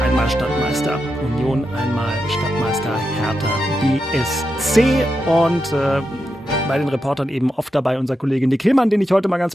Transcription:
Already playing: double bass section C2, cello section C3, viola section C5
0.06 violin section D#4 C5
0.15 violin section G5
0.25 violin section C4 A4 F5
0.45 double bass section D2, cello section D3, violin section F#4 A4 F#5, viola section A4
0.65 violin section D4 F#4
0.85 violin section F#4 A4
1.04 double bass section D2, cello section D3, violin section D4 F#4
1.26 violin section F#4 A4
1.46 violin section D4 F#4
1.65 double bass section G1, cello section G2, violin section D4 A#4, viola section A#4
1.77 violin section A5
2.07 violin section A#5
2.24 violin section F4 C6, viola section A4
2.44 violin section A#5
2.55 violin section A5
2.65 violin section G5
2.83 violin section D#4 C5, viola section G4
2.94 violin section A5
3.23 violin section A#5
3.41 violin section D4 A#4 C6
3.60 violin section A#5
3.70 violin section A5
3.80 violin section G5
3.99 double bass section D#2, cello section D#2, violin section G4 A#4 A#5, viola section A#4
4.30 violin section A5
4.39 violin section G5
4.59 double bass section D2, cello section D2, violin section A4 C5 F#5, viola section D5
4.90 violin section D5
5.01 violin section F#5
5.21 double bass section G1, cello section G2, violin section G4 A#4 G5, viola section A#4
5.86 cello section G2
6.19 cello section A2
6.40 cello section A#2
6.48 double bass section G1, cello section G2, viola section A#3 D4, violin section G4 A#4 G5

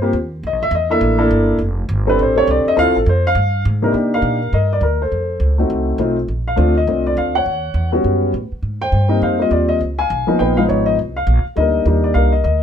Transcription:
Already playing: upright bass G2, upright piano C5
0.02 upright piano A#3 C4 F4 G4
0.13 upright bass D#2
0.43 upright bass C2, upright piano D#5
0.53 upright bass A#1
0.62 upright bass G1, upright piano E5
0.71 upright bass E2, upright piano D#5
0.90 upright piano A#3 D4 E4 A4 E5
1.01 upright bass A1
1.18 upright piano A#3 D4 E4 A4
1.31 upright bass G1
1.59 upright bass F1
1.89 upright bass G1
2.07 upright piano C4 D4 G4 A4 B4
2.19 upright bass A1, upright piano C5
2.36 upright piano C4 D4 G4 A4 C#5
2.47 upright bass C2, upright piano D5
2.65 upright piano D#5, muted upright bass stroke
2.76 upright bass D2, upright piano C4 E4 F4 A4 F5
2.87 upright bass C2
2.96 upright bass A1, upright piano A4
3.06 upright bass F2, upright piano C5
3.27 upright piano F5
3.35 upright bass G2
3.65 upright bass G#2
3.82 upright piano C3 A#3 D4 D#4 A#4
3.92 upright bass C3, upright piano A#3 D4 D#4 G4
4.14 upright piano A#4 F5
4.22 upright bass A#2
4.53 upright bass G2, upright piano A#4 D#5
4.73 upright piano D5
4.81 upright bass D2, upright piano A#4
5.02 upright piano A4 C5
5.12 upright bass F2
5.40 upright bass C#2
5.58 upright piano A3 C4 D#4 F#4
5.70 upright bass C2
5.98 upright bass B1, upright piano A3 C4 D#4 F4
6.28 upright bass A#1
6.48 upright piano F5
6.56 upright bass D2, upright piano A3 C4 D4 F4
6.77 upright piano D#5
6.87 upright bass C2, upright piano A3 C4 D4 F4
7.07 upright piano D5
7.17 upright bass D2, upright piano F5
7.35 upright piano C#5 F#5
7.46 upright bass D#2
7.74 upright bass E2
7.92 upright piano G3 B3 C#4 F#4
8.04 upright bass F#2
8.34 upright bass A2
8.52 muted upright bass stroke
8.63 upright bass G#2
8.82 upright piano C5 G5
8.92 upright bass G2
9.08 upright piano G3 A#3 C4 D#4
9.22 upright bass F2, upright piano C5 F5
9.39 upright piano G3 A#3 C4 F4 D#5
9.51 upright bass D#2, upright piano D5
9.69 upright piano D#5
9.81 upright bass C#2
9.99 upright piano F5 G#5
10.10 upright bass B1
10.27 upright piano F3 A#3 B3 D#4, muted upright bass stroke
10.39 upright bass A#1, upright piano B4 G5
10.57 upright piano F3 G#3 B3 D#4 F5
10.69 upright bass G#1, upright piano C#5
10.86 upright piano D#5
10.99 upright bass C2
11.16 upright piano F5
11.27 upright bass A#1
11.45 muted upright bass stroke
11.56 upright bass D2, upright piano G3 A#3 D4 D#4 D#5
11.60 upright piano A#4
11.86 upright bass D#2, upright piano G3 A#3 D4 D#4
12.04 upright piano D5
12.14 upright bass C2, upright piano A#4 F5
12.32 upright piano D#5
12.44 upright bass D2, upright piano D#5

